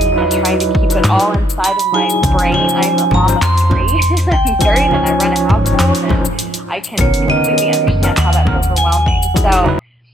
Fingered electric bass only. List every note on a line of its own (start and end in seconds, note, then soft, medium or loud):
0.00 0.75 E2 medium
0.75 0.95 B1 medium
1.04 1.14 G#2 loud
2.23 2.33 C#2 medium
3.12 3.32 G#1 medium
3.41 4.31 F2 medium
4.31 5.52 C#2 medium
5.50 5.70 G#1 loud
5.79 5.90 F2 medium
6.99 7.09 B1 medium
7.87 8.07 F#1 medium
8.17 9.06 D#2 medium
9.06 9.79 E2 medium